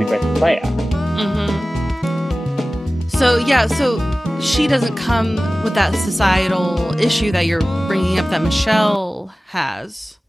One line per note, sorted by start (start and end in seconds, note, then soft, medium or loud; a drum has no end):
0.00 0.10 B3 medium
0.00 0.79 B3 loud
0.00 0.10 D#4 medium
0.00 0.10 G#4 medium
0.07 0.25 F#3 medium
0.07 0.25 B3 medium
0.07 0.25 D#4 medium
0.07 0.25 A#4 medium
0.07 hi-hat pedal medium
0.07 ride medium
0.22 0.44 D#2 medium
0.22 0.53 G#3 medium
0.22 0.53 B3 medium
0.22 0.53 D#4 medium
0.22 0.53 G#4 medium
0.22 0.53 A#4 medium
0.22 ride medium
0.35 0.50 F#3 medium
0.35 0.49 B3 medium
0.35 0.49 D#4 medium
0.35 0.49 A#4 medium
0.35 snare loud
0.35 hi-hat pedal medium
0.35 ride medium
0.50 muted clean electric guitar stroke soft
0.63 0.86 B1 medium
0.63 0.90 G#3 medium
0.63 0.91 A#3 medium
0.63 0.90 B3 medium
0.63 0.91 D#4 medium
0.63 0.91 G#4 medium
0.63 muted clean electric guitar stroke soft
0.63 snare medium
0.63 hi-hat pedal medium
0.78 0.90 B3 medium
0.78 0.90 D#4 medium
0.78 0.91 A#4 medium
0.78 snare medium
0.91 1.14 E2 medium
0.91 1.33 E3 medium
0.91 1.08 F#3 medium
0.91 1.33 G#3 medium
0.91 1.09 B3 medium
0.91 1.33 B3 medium
0.91 1.09 D#4 medium
0.91 1.33 D#4 medium
0.91 1.50 D#4 medium
0.91 1.33 F#4 medium
0.91 1.09 G#4 medium
0.91 kick loud
0.91 ride medium
1.06 snare soft
1.06 ride medium
1.19 1.34 F#3 soft
1.19 1.33 B3 medium
1.19 1.33 D#4 medium
1.19 1.33 G#4 medium
1.19 hi-hat pedal medium
1.33 1.56 D#2 medium
1.33 muted clean electric guitar stroke soft
1.33 snare soft
1.33 ride medium
1.47 1.89 E3 medium
1.47 1.89 G#3 medium
1.47 1.89 B3 medium
1.47 2.03 E4 medium
1.47 1.89 G#4 medium
1.47 1.89 D#5 medium
1.47 muted clean electric guitar stroke soft
1.47 snare medium
1.47 ride medium
1.62 muted clean electric guitar stroke soft
1.62 ride medium
1.74 1.86 B1 medium
1.74 1.89 F#3 medium
1.74 1.89 B3 medium
1.74 1.89 D#4 medium
1.74 1.88 G#4 medium
1.74 hi-hat pedal medium
1.90 muted clean electric guitar stroke soft
1.90 kick medium
1.90 ride medium
2.02 2.44 E3 medium
2.02 2.25 E3 medium
2.02 2.44 G#3 medium
2.02 2.44 B3 medium
2.02 2.32 C#4 medium
2.02 2.44 D#4 medium
2.02 2.44 F#4 medium
2.02 ride medium
2.17 muted clean electric guitar stroke soft
2.17 ride medium
2.30 2.45 F#3 soft
2.30 2.44 B3 soft
2.30 2.86 B3 medium
2.30 2.44 D#4 medium
2.30 2.44 G#4 medium
2.30 kick medium
2.30 hi-hat pedal medium
2.45 2.68 C#3 medium
2.45 muted clean electric guitar stroke soft
2.45 snare soft
2.45 ride medium
2.57 3.00 E3 medium
2.57 2.75 F#3 medium
2.57 3.00 G#3 medium
2.57 2.75 B3 medium
2.57 3.00 B3 medium
2.57 2.76 D#4 medium
2.57 3.00 D#4 medium
2.57 3.00 F#4 medium
2.57 2.76 G#4 medium
2.57 snare medium
2.57 ride medium
2.73 kick medium
2.73 ride medium
2.85 3.09 E2 medium
2.85 muted clean electric guitar stroke soft
2.85 hi-hat pedal medium
3.00 muted clean electric guitar stroke soft
3.00 ride medium
3.13 3.36 E2 medium
3.13 3.55 E3 medium
3.13 3.31 F#3 medium
3.13 3.55 G#3 medium
3.13 3.55 B3 medium
3.13 3.31 B3 medium
3.13 3.56 D#4 medium
3.13 3.32 D#4 medium
3.13 3.67 D#4 loud
3.13 3.56 F#4 medium
3.13 3.32 G#4 medium
3.13 kick loud
3.13 ride medium
3.29 ride medium
3.41 3.57 F#3 medium
3.41 3.56 B3 medium
3.41 3.56 D#4 medium
3.41 3.55 G#4 medium
3.41 hi-hat pedal medium
3.56 3.79 D#2 medium
3.56 ride medium
3.69 4.11 E3 medium
3.69 4.12 G#3 medium
3.69 4.12 B3 medium
3.69 4.12 D#4 medium
3.69 3.84 E4 loud
3.69 4.12 F#4 medium
3.69 muted clean electric guitar stroke soft
3.69 snare loud
3.69 ride medium
3.84 muted clean electric guitar stroke soft
3.84 snare soft
3.84 ride medium
3.96 4.10 B1 medium
3.96 4.12 F#3 medium
3.96 4.11 B3 medium
3.96 4.11 D#4 medium
3.96 4.28 D#4 medium
3.96 4.10 G#4 medium
3.96 hi-hat pedal medium
4.11 muted clean electric guitar stroke soft
4.11 muted fretless electric bass stroke soft
4.11 kick medium
4.11 ride medium
4.25 4.67 E3 medium
4.25 4.48 E3 medium
4.25 4.67 G#3 medium
4.25 4.67 B3 medium
4.25 4.54 C#4 medium
4.25 4.67 D#4 medium
4.25 4.67 G#4 medium
4.25 ride medium
4.40 muted clean electric guitar stroke soft
4.40 ride medium
4.53 4.68 F#3 soft
4.53 4.68 B3 soft
4.53 5.06 B3 medium
4.53 4.68 D#4 medium
4.53 4.68 G#4 medium
4.53 kick medium
4.53 snare soft
4.53 hi-hat pedal medium
4.69 4.91 C#3 medium
4.69 muted clean electric guitar stroke soft
4.69 snare soft
4.69 ride medium
4.81 5.07 E3 medium
4.81 4.99 F#3 medium
4.81 5.07 G#3 medium
4.81 5.09 B3 medium
4.81 4.99 B3 medium
4.81 5.09 D#4 medium
4.81 4.99 D#4 medium
4.81 5.08 F#4 medium
4.81 4.99 G#4 medium
4.81 snare loud
4.81 ride medium
4.96 ride medium
5.08 5.32 F#2 medium
5.08 5.76 E3 medium
5.08 5.77 G#3 medium
5.08 5.77 A#3 medium
5.08 5.77 C#4 medium
5.08 5.77 F#4 medium
5.08 muted clean electric guitar stroke soft
5.08 kick medium
5.08 hi-hat pedal medium
5.24 muted clean electric guitar stroke soft
5.24 ride medium
5.37 5.60 F#2 medium
5.37 5.55 G#3 medium
5.37 5.55 C#4 medium
5.37 5.89 D#4 loud
5.37 5.55 E4 medium
5.37 5.55 A#4 medium
5.37 ride medium
5.52 snare soft
5.52 ride soft
5.65 5.80 G#3 medium
5.65 5.79 C#4 medium
5.65 5.79 E4 medium
5.65 5.78 A#4 medium
5.65 hi-hat pedal medium
5.80 6.02 E2 medium
5.80 muted clean electric guitar stroke soft
5.80 ride medium
5.91 6.34 E3 medium
5.91 6.34 G#3 medium
5.91 6.34 A#3 medium
5.91 6.34 C#4 medium
5.91 6.05 E4 medium
5.91 6.34 F#4 medium
5.91 muted clean electric guitar stroke soft
5.91 snare medium
5.91 ride medium
6.08 muted clean electric guitar stroke soft
6.08 snare soft
6.08 ride medium
6.20 6.32 C#2 medium
6.20 6.36 G#3 medium
6.20 6.35 C#4 medium
6.20 6.79 C#4 medium
6.20 6.35 E4 medium
6.20 6.34 A#4 medium
6.20 hi-hat pedal medium
6.36 muted clean electric guitar stroke soft
6.36 kick medium
6.36 ride medium
6.48 6.90 E3 medium
6.48 6.71 F#3 medium
6.48 6.90 G#3 medium
6.48 6.90 A#3 medium
6.48 6.90 C#4 medium
6.48 6.91 F#4 medium
6.48 ride medium
6.63 muted clean electric guitar stroke soft
6.63 ride medium
6.76 6.91 G#3 soft
6.76 7.33 A#3 medium
6.76 6.91 C#4 medium
6.76 6.91 E4 medium
6.76 6.90 A#4 medium
6.76 kick medium
6.76 snare soft
6.76 hi-hat pedal medium
6.90 7.13 D#3 medium
6.90 muted clean electric guitar stroke soft
6.90 ride medium
7.04 7.46 E3 medium
7.04 7.46 G#3 medium
7.04 7.22 G#3 medium
7.04 7.46 A#3 medium
7.04 7.46 C#4 medium
7.04 7.22 C#4 medium
7.04 7.46 E4 medium
7.04 7.22 E4 medium
7.04 7.22 A#4 medium
7.04 snare medium
7.04 ride medium
7.20 kick medium
7.20 ride medium
7.32 7.55 F#2 medium
7.32 muted clean electric guitar stroke soft
7.32 hi-hat pedal medium
7.47 muted clean electric guitar stroke soft
7.47 ride medium
7.60 7.83 F#2 medium
7.60 8.02 E3 medium
7.60 7.78 G#3 medium
7.60 8.02 G#3 medium
7.60 8.02 A#3 medium
7.60 7.78 C#4 medium
7.60 8.02 C#4 medium
7.60 8.20 C#4 medium
7.60 8.02 E4 medium
7.60 7.78 E4 medium
7.60 7.78 A#4 medium
7.60 kick loud
7.60 ride medium
7.76 snare soft
7.76 ride soft
7.88 8.03 G#3 soft
7.88 8.03 C#4 medium
7.88 8.03 E4 medium
7.88 8.03 A#4 medium
7.88 hi-hat pedal medium
8.02 8.25 E2 medium
8.02 muted clean electric guitar stroke soft
8.02 snare soft
8.02 ride medium
8.16 8.58 E3 medium
8.16 8.58 G#3 medium
8.16 8.58 A#3 medium
8.16 8.58 C#4 medium
8.16 8.58 D#4 medium
8.16 8.47 D#4 medium
8.16 muted clean electric guitar stroke soft
8.16 snare medium
8.16 ride medium
8.32 muted clean electric guitar stroke soft
8.32 snare soft
8.32 ride medium
8.44 8.56 C#2 medium
8.44 8.59 G#3 medium
8.44 8.59 C#4 medium
8.44 8.96 C#4 medium
8.44 8.59 E4 medium
8.44 8.59 A#4 medium
8.44 hi-hat pedal medium
8.59 muted fretless electric bass stroke soft
8.59 muted clean electric guitar stroke soft
8.59 kick medium
8.59 ride medium
8.72 8.96 E3 medium
8.72 8.94 F#3 medium
8.72 8.96 G#3 medium
8.72 8.96 A#3 medium
8.72 8.96 C#4 medium
8.72 8.96 D#4 medium
8.72 ride medium
8.87 muted clean electric guitar stroke soft
8.87 ride medium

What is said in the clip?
aggressive player. Mm-hmm. So yeah, so she doesn't come with that societal issue that you're bringing up that Michelle has.